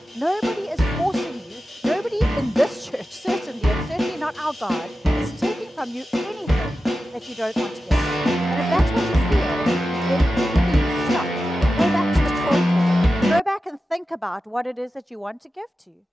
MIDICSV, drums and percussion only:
0, 0, Header, 1, 2, 480
1, 0, Start_track
1, 0, Tempo, 355030
1, 1068, Time_signature, 4, 2, 24, 8
1, 18114, End_track
2, 0, Start_track
2, 0, Title_t, "Drums"
2, 100, Note_on_c, 9, 46, 73
2, 235, Note_off_c, 9, 46, 0
2, 352, Note_on_c, 9, 46, 59
2, 487, Note_off_c, 9, 46, 0
2, 576, Note_on_c, 9, 38, 104
2, 577, Note_on_c, 9, 46, 70
2, 711, Note_off_c, 9, 38, 0
2, 712, Note_off_c, 9, 46, 0
2, 817, Note_on_c, 9, 46, 57
2, 952, Note_off_c, 9, 46, 0
2, 1056, Note_on_c, 9, 46, 75
2, 1062, Note_on_c, 9, 36, 110
2, 1191, Note_off_c, 9, 46, 0
2, 1198, Note_off_c, 9, 36, 0
2, 1302, Note_on_c, 9, 46, 58
2, 1437, Note_off_c, 9, 46, 0
2, 1540, Note_on_c, 9, 38, 97
2, 1542, Note_on_c, 9, 46, 73
2, 1676, Note_off_c, 9, 38, 0
2, 1677, Note_off_c, 9, 46, 0
2, 1788, Note_on_c, 9, 46, 62
2, 1923, Note_off_c, 9, 46, 0
2, 2025, Note_on_c, 9, 46, 79
2, 2161, Note_off_c, 9, 46, 0
2, 2267, Note_on_c, 9, 46, 64
2, 2403, Note_off_c, 9, 46, 0
2, 2493, Note_on_c, 9, 38, 93
2, 2494, Note_on_c, 9, 46, 67
2, 2628, Note_off_c, 9, 38, 0
2, 2629, Note_off_c, 9, 46, 0
2, 2744, Note_on_c, 9, 46, 55
2, 2879, Note_off_c, 9, 46, 0
2, 2991, Note_on_c, 9, 36, 101
2, 2996, Note_on_c, 9, 46, 68
2, 3126, Note_off_c, 9, 36, 0
2, 3132, Note_off_c, 9, 46, 0
2, 3242, Note_on_c, 9, 46, 60
2, 3377, Note_off_c, 9, 46, 0
2, 3459, Note_on_c, 9, 38, 104
2, 3460, Note_on_c, 9, 46, 71
2, 3594, Note_off_c, 9, 38, 0
2, 3596, Note_off_c, 9, 46, 0
2, 3707, Note_on_c, 9, 46, 56
2, 3842, Note_off_c, 9, 46, 0
2, 3943, Note_on_c, 9, 46, 72
2, 4078, Note_off_c, 9, 46, 0
2, 4200, Note_on_c, 9, 46, 55
2, 4335, Note_off_c, 9, 46, 0
2, 4428, Note_on_c, 9, 38, 90
2, 4430, Note_on_c, 9, 46, 65
2, 4563, Note_off_c, 9, 38, 0
2, 4565, Note_off_c, 9, 46, 0
2, 4668, Note_on_c, 9, 46, 60
2, 4804, Note_off_c, 9, 46, 0
2, 4917, Note_on_c, 9, 46, 76
2, 4918, Note_on_c, 9, 36, 113
2, 5052, Note_off_c, 9, 46, 0
2, 5053, Note_off_c, 9, 36, 0
2, 5158, Note_on_c, 9, 46, 58
2, 5293, Note_off_c, 9, 46, 0
2, 5394, Note_on_c, 9, 38, 108
2, 5395, Note_on_c, 9, 46, 74
2, 5529, Note_off_c, 9, 38, 0
2, 5531, Note_off_c, 9, 46, 0
2, 5631, Note_on_c, 9, 46, 66
2, 5766, Note_off_c, 9, 46, 0
2, 5877, Note_on_c, 9, 46, 88
2, 6013, Note_off_c, 9, 46, 0
2, 6121, Note_on_c, 9, 46, 65
2, 6256, Note_off_c, 9, 46, 0
2, 6351, Note_on_c, 9, 38, 96
2, 6352, Note_on_c, 9, 46, 78
2, 6486, Note_off_c, 9, 38, 0
2, 6487, Note_off_c, 9, 46, 0
2, 6594, Note_on_c, 9, 46, 60
2, 6729, Note_off_c, 9, 46, 0
2, 6840, Note_on_c, 9, 36, 108
2, 6844, Note_on_c, 9, 46, 75
2, 6976, Note_off_c, 9, 36, 0
2, 6979, Note_off_c, 9, 46, 0
2, 7094, Note_on_c, 9, 46, 62
2, 7229, Note_off_c, 9, 46, 0
2, 7331, Note_on_c, 9, 38, 101
2, 7332, Note_on_c, 9, 46, 74
2, 7466, Note_off_c, 9, 38, 0
2, 7467, Note_off_c, 9, 46, 0
2, 7574, Note_on_c, 9, 46, 57
2, 7710, Note_off_c, 9, 46, 0
2, 7815, Note_on_c, 9, 46, 76
2, 7950, Note_off_c, 9, 46, 0
2, 8058, Note_on_c, 9, 46, 63
2, 8194, Note_off_c, 9, 46, 0
2, 8291, Note_on_c, 9, 38, 105
2, 8292, Note_on_c, 9, 46, 64
2, 8426, Note_off_c, 9, 38, 0
2, 8428, Note_off_c, 9, 46, 0
2, 8548, Note_on_c, 9, 46, 59
2, 8683, Note_off_c, 9, 46, 0
2, 8780, Note_on_c, 9, 36, 117
2, 8782, Note_on_c, 9, 46, 79
2, 8915, Note_off_c, 9, 36, 0
2, 8917, Note_off_c, 9, 46, 0
2, 9024, Note_on_c, 9, 46, 54
2, 9159, Note_off_c, 9, 46, 0
2, 9267, Note_on_c, 9, 38, 107
2, 9268, Note_on_c, 9, 46, 71
2, 9402, Note_off_c, 9, 38, 0
2, 9403, Note_off_c, 9, 46, 0
2, 9514, Note_on_c, 9, 46, 55
2, 9649, Note_off_c, 9, 46, 0
2, 9749, Note_on_c, 9, 46, 84
2, 9884, Note_off_c, 9, 46, 0
2, 9981, Note_on_c, 9, 46, 61
2, 10116, Note_off_c, 9, 46, 0
2, 10224, Note_on_c, 9, 38, 99
2, 10225, Note_on_c, 9, 46, 80
2, 10359, Note_off_c, 9, 38, 0
2, 10360, Note_off_c, 9, 46, 0
2, 10466, Note_on_c, 9, 46, 54
2, 10602, Note_off_c, 9, 46, 0
2, 10696, Note_on_c, 9, 36, 104
2, 10697, Note_on_c, 9, 49, 124
2, 10697, Note_on_c, 9, 57, 79
2, 10831, Note_off_c, 9, 36, 0
2, 10832, Note_off_c, 9, 49, 0
2, 10832, Note_off_c, 9, 57, 0
2, 10938, Note_on_c, 9, 57, 64
2, 11073, Note_off_c, 9, 57, 0
2, 11165, Note_on_c, 9, 38, 104
2, 11167, Note_on_c, 9, 57, 87
2, 11301, Note_off_c, 9, 38, 0
2, 11302, Note_off_c, 9, 57, 0
2, 11400, Note_on_c, 9, 57, 61
2, 11535, Note_off_c, 9, 57, 0
2, 11640, Note_on_c, 9, 57, 89
2, 11775, Note_off_c, 9, 57, 0
2, 11884, Note_on_c, 9, 36, 114
2, 11890, Note_on_c, 9, 57, 70
2, 12019, Note_off_c, 9, 36, 0
2, 12025, Note_off_c, 9, 57, 0
2, 12120, Note_on_c, 9, 38, 105
2, 12121, Note_on_c, 9, 57, 77
2, 12255, Note_off_c, 9, 38, 0
2, 12256, Note_off_c, 9, 57, 0
2, 12365, Note_on_c, 9, 36, 108
2, 12369, Note_on_c, 9, 57, 62
2, 12501, Note_off_c, 9, 36, 0
2, 12504, Note_off_c, 9, 57, 0
2, 12603, Note_on_c, 9, 36, 102
2, 12604, Note_on_c, 9, 57, 88
2, 12738, Note_off_c, 9, 36, 0
2, 12740, Note_off_c, 9, 57, 0
2, 12833, Note_on_c, 9, 57, 61
2, 12968, Note_off_c, 9, 57, 0
2, 13064, Note_on_c, 9, 38, 106
2, 13065, Note_on_c, 9, 57, 90
2, 13199, Note_off_c, 9, 38, 0
2, 13201, Note_off_c, 9, 57, 0
2, 13298, Note_on_c, 9, 57, 63
2, 13421, Note_on_c, 9, 38, 37
2, 13433, Note_off_c, 9, 57, 0
2, 13540, Note_on_c, 9, 57, 92
2, 13556, Note_off_c, 9, 38, 0
2, 13675, Note_off_c, 9, 57, 0
2, 13776, Note_on_c, 9, 57, 69
2, 13790, Note_on_c, 9, 36, 114
2, 13911, Note_off_c, 9, 57, 0
2, 13926, Note_off_c, 9, 36, 0
2, 14019, Note_on_c, 9, 38, 108
2, 14020, Note_on_c, 9, 57, 78
2, 14154, Note_off_c, 9, 38, 0
2, 14156, Note_off_c, 9, 57, 0
2, 14264, Note_on_c, 9, 57, 62
2, 14272, Note_on_c, 9, 36, 113
2, 14399, Note_off_c, 9, 57, 0
2, 14408, Note_off_c, 9, 36, 0
2, 14512, Note_on_c, 9, 57, 91
2, 14516, Note_on_c, 9, 36, 107
2, 14647, Note_off_c, 9, 57, 0
2, 14651, Note_off_c, 9, 36, 0
2, 14753, Note_on_c, 9, 57, 64
2, 14888, Note_off_c, 9, 57, 0
2, 14996, Note_on_c, 9, 38, 107
2, 14998, Note_on_c, 9, 57, 90
2, 15131, Note_off_c, 9, 38, 0
2, 15133, Note_off_c, 9, 57, 0
2, 15217, Note_on_c, 9, 57, 65
2, 15344, Note_on_c, 9, 38, 39
2, 15352, Note_off_c, 9, 57, 0
2, 15464, Note_on_c, 9, 57, 81
2, 15479, Note_off_c, 9, 38, 0
2, 15600, Note_off_c, 9, 57, 0
2, 15713, Note_on_c, 9, 57, 69
2, 15715, Note_on_c, 9, 36, 105
2, 15848, Note_off_c, 9, 57, 0
2, 15850, Note_off_c, 9, 36, 0
2, 15940, Note_on_c, 9, 38, 106
2, 15942, Note_on_c, 9, 57, 81
2, 16075, Note_off_c, 9, 38, 0
2, 16077, Note_off_c, 9, 57, 0
2, 16201, Note_on_c, 9, 57, 59
2, 16336, Note_off_c, 9, 57, 0
2, 16434, Note_on_c, 9, 36, 107
2, 16440, Note_on_c, 9, 57, 74
2, 16569, Note_off_c, 9, 36, 0
2, 16575, Note_off_c, 9, 57, 0
2, 16685, Note_on_c, 9, 57, 59
2, 16820, Note_off_c, 9, 57, 0
2, 16918, Note_on_c, 9, 38, 121
2, 16919, Note_on_c, 9, 57, 84
2, 17053, Note_off_c, 9, 38, 0
2, 17055, Note_off_c, 9, 57, 0
2, 17160, Note_on_c, 9, 57, 67
2, 17277, Note_on_c, 9, 38, 36
2, 17295, Note_off_c, 9, 57, 0
2, 17391, Note_on_c, 9, 57, 90
2, 17412, Note_off_c, 9, 38, 0
2, 17526, Note_off_c, 9, 57, 0
2, 17630, Note_on_c, 9, 36, 105
2, 17634, Note_on_c, 9, 57, 63
2, 17765, Note_off_c, 9, 36, 0
2, 17769, Note_off_c, 9, 57, 0
2, 17877, Note_on_c, 9, 38, 101
2, 17878, Note_on_c, 9, 57, 73
2, 18012, Note_off_c, 9, 38, 0
2, 18013, Note_off_c, 9, 57, 0
2, 18114, End_track
0, 0, End_of_file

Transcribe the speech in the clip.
Nobody is forcing you. Nobody in this church, certainly, and certainly not our God, is taking from you anything that you don't want to give. And if that's what you feel, then please stop. Go back to the drawing board. Go back and think about what it is that you want to give to.